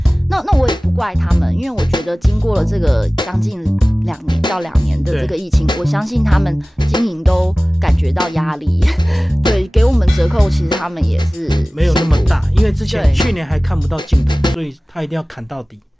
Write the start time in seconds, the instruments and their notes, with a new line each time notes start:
0.05 fingered electric bass F1, kick, closed hi-hat
0.37 closed hi-hat
0.52 fingered electric bass F1, kick, closed hi-hat
0.68 muted fingered electric bass stroke, snare, closed hi-hat
0.84 fingered electric bass F2, closed hi-hat
1.00 closed hi-hat
1.14 fingered electric bass E2, closed hi-hat
1.30 fingered electric bass F2, kick, closed hi-hat
1.62 closed hi-hat
1.77 fingered electric bass F1, snare, closed hi-hat
1.93 snare, closed hi-hat
2.25 fingered electric bass A1, kick, open hi-hat
2.40 closed hi-hat
2.55 fingered electric bass A1, closed hi-hat
2.86 fingered electric bass A1, kick, closed hi-hat
3.02 closed hi-hat
3.18 muted fingered electric bass stroke, snare, closed hi-hat
3.34 fingered electric bass A2, closed hi-hat
3.50 closed hi-hat
3.65 fingered electric bass G2, closed hi-hat
3.80 fingered electric bass A2, kick, closed hi-hat
4.13 closed hi-hat
4.28 fingered electric bass E2, snare, closed hi-hat
4.43 snare, closed hi-hat
4.60 snare
4.75 fingered electric bass D2, kick, open hi-hat
4.91 closed hi-hat
5.06 closed hi-hat
5.37 closed hi-hat
5.52 fingered electric bass D2, kick, closed hi-hat
5.68 muted fingered electric bass stroke, snare, closed hi-hat
5.84 fingered electric bass D3, closed hi-hat
6.01 closed hi-hat
6.15 fingered electric bass D2, closed hi-hat
6.31 fingered electric bass D3, kick, closed hi-hat
6.63 closed hi-hat
6.78 fingered electric bass D2, snare, closed hi-hat
6.94 snare, closed hi-hat
7.26 fingered electric bass E2, kick, open hi-hat
7.42 closed hi-hat
7.56 fingered electric bass E2, closed hi-hat
7.73 closed hi-hat
7.88 fingered electric bass E2, kick, closed hi-hat
8.04 closed hi-hat
8.19 muted fingered electric bass stroke, snare, closed hi-hat
8.36 fingered electric bass E3, closed hi-hat
8.52 closed hi-hat
8.67 fingered electric bass F2, closed hi-hat
8.82 kick, closed hi-hat
8.97 fingered electric bass E2, snare, closed hi-hat
9.14 fingered electric bass F2, closed hi-hat
9.29 fingered electric bass D2, closed hi-hat
9.45 fingered electric bass B1, snare, closed hi-hat
9.76 fingered electric bass C2, kick, open hi-hat
9.93 fingered electric bass C#2, closed hi-hat
10.08 fingered electric bass D2, kick, crash
10.39 fingered electric bass D2, kick, closed hi-hat
10.55 closed hi-hat
10.71 snare
10.87 closed hi-hat
11.01 fingered electric bass E2, closed hi-hat
11.18 snare, closed hi-hat
11.33 closed hi-hat
11.48 fingered electric bass D2, snare, closed hi-hat
11.65 closed hi-hat
11.80 fingered electric bass C2, closed hi-hat
11.96 snare
12.11 fingered electric bass A1, kick, snare, closed hi-hat
12.26 fingered electric bass F1, kick, closed hi-hat
12.42 fingered electric bass F#1, closed hi-hat
12.57 fingered electric bass G1, kick, closed hi-hat
12.73 closed hi-hat
12.89 closed hi-hat
13.04 fingered electric bass F1, kick, closed hi-hat
13.20 snare
13.36 closed hi-hat
13.50 fingered electric bass F1, closed hi-hat
13.66 closed hi-hat
13.81 closed hi-hat
13.97 snare, closed hi-hat
14.13 fingered electric bass D2, kick, closed hi-hat
14.28 snare, closed hi-hat
14.44 fingered electric bass C2, snare